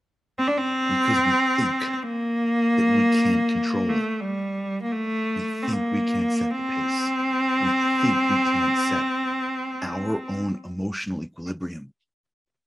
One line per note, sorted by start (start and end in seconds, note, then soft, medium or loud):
0.39 0.49 C4 medium
0.48 0.59 D4 medium
0.57 1.93 C4 medium
1.93 2.04 C4 soft
2.03 3.90 A#3 medium
3.89 4.11 A3 medium
4.11 4.22 A3 soft
4.21 4.82 G3 medium
4.82 4.93 A#3 soft
4.92 5.64 A3 medium
5.63 5.74 C4 soft
5.73 6.53 A#3 medium
6.51 10.35 C4 medium